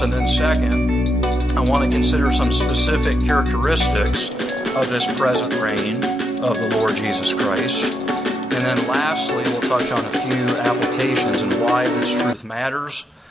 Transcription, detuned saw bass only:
X:1
M:4/4
L:1/8
Q:1/4=175
K:F#m
V:1 name="Detuned saw bass" clef=bass
B,,,8- | B,,,8- | B,,,8 | F,,,3 E,,,2 =G,,, F,,,2- |
F,,,3 E,,,2 F,,,2 F,,, | F,,,3 E,,,2 =G,,, F,,,2- | F,,,3 A,,, C,,3 F,,, | B,,,3 A,,,2 C,, B,,,2- |
B,,,3 z2 B,,,2 B,,, |]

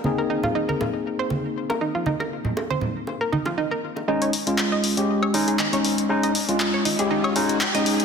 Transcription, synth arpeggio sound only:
X:1
M:4/4
L:1/16
Q:"Swing 16ths" 1/4=119
K:Ebmix
V:1 name="Synth arpeggio sound"
z B E F E B z3 c z3 B E F | E B z3 c z3 B E F E B z2 | E d z3 e z3 d E A E d z2 | z e z3 d E A E d z3 e z2 |]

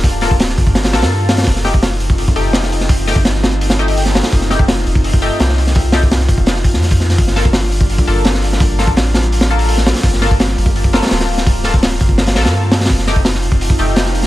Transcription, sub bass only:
X:1
M:4/4
L:1/16
Q:1/4=168
K:Gm
V:1 name="Sub bass" clef=bass
D,,,6 G,,,4 B,,, G,,4- G,, | F,,,8- F,,, z F,,,6- | F,,,3 G,,,12 z | F,,,6 F,,,4- F,,, z C,,4- |
C,,6 F,,,4 A,,, F,,4- F,, | G,,,8- G,,, z G,,,6- | G,,,3 A,,,12 z | G,,,6 G,,,4- G,,, z D,,,4- |
D,,,6 G,,,4 B,,, G,,4- G,, | F,,,8- F,,, z F,,,6 |]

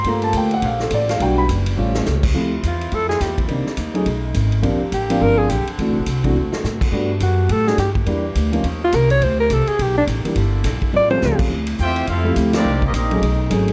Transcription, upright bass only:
X:1
M:4/4
L:1/8
Q:"Swing" 1/4=210
K:Dm
V:1 name="Upright bass" clef=bass
G,,2 D,,2 B,,,2 A,,,2 | =B,,,2 ^F,,,2 A,,,2 ^C,,2 | D,,2 E,,2 F,,2 E,,2 | C,, z _E,,2 =B,,,2 ^G,,,2 |
B,,, z A,,,2 G,,,2 B,,, z | (3D,, C,, A,,, C,,2 D,, z A,, z | G,,2 ^F,,2 A,,2 G,,2 | E,,2 D,,2 _E,,2 C,,2 |
D,,2 C,, z =B,,,2 A,,, z | G,,,2 B,,, z A,,,2 ^C,, z | D,,2 E,,2 F,,2 D,,2 | C,,2 B,,,2 =B,,,2 ^G,,,2 |]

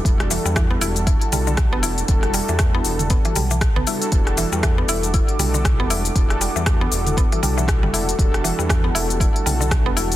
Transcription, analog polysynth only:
X:1
M:4/4
L:1/8
Q:"Swing 16ths" 1/4=118
K:Em
V:1 name="Analog polysynth"
[G,DEFA]4- [G,DEFA] [G,DEFA]3 | [G,DEFA]4- [G,DEFA] z2 [G,DEFA] | [G,DEFA]4- [G,DEFA] [G,DEFA]3 | [G,DEFA]4- [G,DEFA] [G,DEFA]3 |
[G,DEFA]4- [G,DEFA] [G,DEFA]3 |]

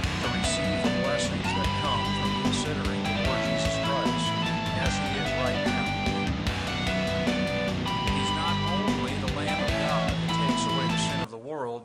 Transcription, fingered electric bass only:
X:1
M:4/4
L:1/8
Q:1/4=149
K:Bm
V:1 name="Fingered electric bass" clef=bass
B,,,, B,,,, B,,,, B,,,, B,,,, B,,, B,,,, F,,, | G,,, G,,, G,,,2 G,,, G,,, G,, G,,, | A,,, A,,, A,,, A,,, A,,, A,, A,,, G,,, | G,,, G,,, G,,,2 G,,, G,,, G,, A,,, |
B,,,, B,,,, B,,,, B,,,, B,,,, B,,, B,,,, A,,, | G,,, G,,, G,,,2 G,,, G,,, G,, B,,, | A,,, A,,, A,,, A,,, A,,, A,, A,,, A,,, |]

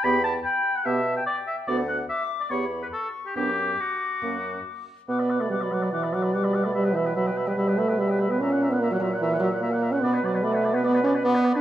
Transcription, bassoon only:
X:1
M:4/4
L:1/8
Q:1/4=145
K:Bm
V:1 name="Bassoon" clef=bass
E,,2 z2 B,,2 z2 | D,,2 z2 E,,2 z2 | F,,2 z2 F,,2 z2 | B,,8- |
B,,8 | ^A,,8 | B,,6- B,, z |]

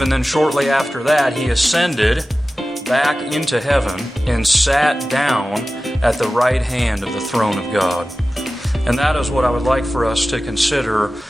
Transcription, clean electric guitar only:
X:1
M:4/4
L:1/16
Q:"Swing 16ths" 1/4=107
K:Dm
V:1 name="Clean electric guitar"
z2 [DFAc]2 z [DFAd] z [DFAe]2 [DFAc] z6 | z2 [DFAc] z2 [DFAc]2 [DFAc] z2 [DFAc] z2 [DFAc]2 z | z2 [CEGc]2 z [CEGd] z [CEGe]2 [CEGc] z6 | z2 [CEGB] z2 [CEGc]2 [CEGc] z3 [CEGd] z2 [CEGd]2 |
[DFAc]16 |]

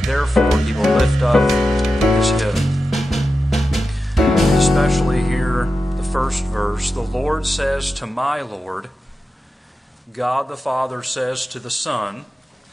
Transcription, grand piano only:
X:1
M:4/4
L:1/8
Q:"Swing" 1/4=89
K:F#m
V:1 name="Grand piano"
z [G,DFB] z [G,CFc] z [G,CFB]3 | [A,EFc] z6 [A,EFc] | [F,,E,A,F]8- | [F,,E,A,F]8 |]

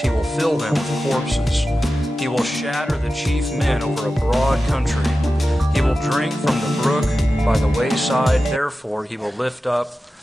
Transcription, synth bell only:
X:1
M:4/4
L:1/16
Q:"Swing 16ths" 1/4=84
K:Dm
V:1 name="Synth bell"
d f D2 g3 d d f D2 g3 d | z f D2 g3 d d f g z g z2 d' | d f D2 g3 d d f D2 g3 d |]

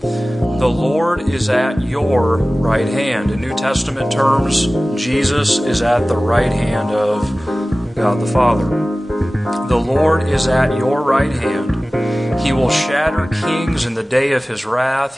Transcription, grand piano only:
X:1
M:4/4
L:1/16
Q:"Swing 16ths" 1/4=121
K:Bbdor
V:1 name="Grand piano"
[A,CEF]3 [A,CEF]3 [A,CEF]2 z [A,CEA] z2 [A,CEF] z3 | [A,CEG]3 [A,CEG]3 [A,CEG]2 z [A,CEB] z2 [A,CEG] z3 | [A,CEF]3 [A,CEF]3 [A,CEF]2 z [A,CEA] z2 [A,CEF] [A,CEF] z2 | [A,CEG]3 [A,CEG]3 [A,CEG]2 z [A,CEB] z2 [A,CEG] z3 |
[A,CEF]3 [A,CEF]3 [A,CEF]2 z [A,CEA] z2 [A,CEF] z3 | [A,CEG]3 [A,CEG]3 [A,CEG]2 z [A,CEB] z2 [A,CEG] z3 | [A,CEF]3 [A,CEF]3 [A,CEF]2 z [A,CEA] z2 [A,CEF] z3 |]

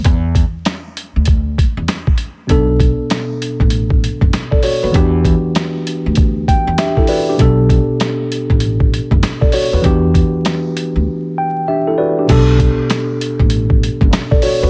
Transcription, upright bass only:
X:1
M:4/4
L:1/16
Q:"Swing 16ths" 1/4=98
K:Bm
V:1 name="Upright bass" clef=bass
E,,3 z4 D,,4 E,, z4 | B,,,3 z4 A,,,4 F,,, z3 ^D,, | E,,3 z4 D,,4 E,, z4 | B,,,3 z4 A,,,4 F,,, z3 ^D,, |
E,,3 z4 D,, z8 | B,,,3 z4 A,,,4 F,,, z3 ^D,, |]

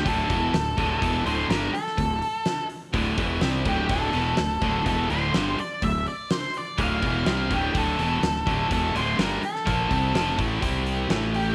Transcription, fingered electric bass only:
X:1
M:4/4
L:1/8
Q:1/4=125
K:Dm
V:1 name="Fingered electric bass" clef=bass
D,,, E,,, D,,, D,,, E,,, D,,, G,,, z | D,,, z3 D,,, E,,, C,, D,,, | D,,, E,,, D,,, D,,, E,,, D,,, G,,, z | D,,, z3 D,,, E,,, C,, D,,, |
D,,, E,,, D,,, D,,, E,,, D,,, G,,, z | B,,, C,, F,,, A,,, C,,2 A,,,2 |]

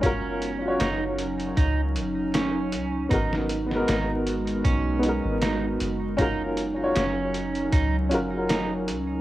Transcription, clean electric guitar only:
X:1
M:4/4
L:1/8
Q:"Swing 16ths" 1/4=78
K:Ebm
V:1 name="Clean electric guitar"
D2 E z E z D2 | E z E z D2 E z | E z D2 E z E z |]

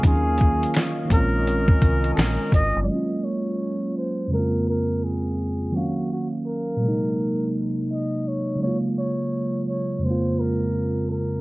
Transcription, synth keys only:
X:1
M:4/4
L:1/8
Q:"Swing 16ths" 1/4=84
K:Bbm
V:1 name="Synth keys"
[E,G,B,DF]3 [E,A,CDF]4- [E,A,CDF] | [G,A,B,DF]4 [F,,D,A,B,CF]4 | [E,G,B,Df]3 [B,,C,G,A,B,E]4- [B,,C,G,A,B,E] | [D,G,A,B,F]4 [F,,D,A,B,CF]4 |]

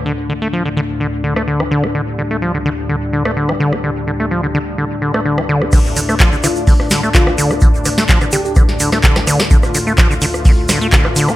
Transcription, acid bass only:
X:1
M:4/4
L:1/16
Q:1/4=127
K:Dm
V:1 name="Acid bass" clef=bass
D, z D, A, F, D, D, z D, z D, A, D, F, D, D | D, z D, A, F, D, D, z D, z D, A, D, F, D, D | D, z D, A, F, D, D, z D, z D, A, D, F, D, D | D, z D, A, F, D, D, z D, z D, A, D, F, D, D |
D, z D, A, F, D, D, z D, z D, A, D, F, D, D | D, z D, A, F, D, D, z D, z D, A, D, F, D, D |]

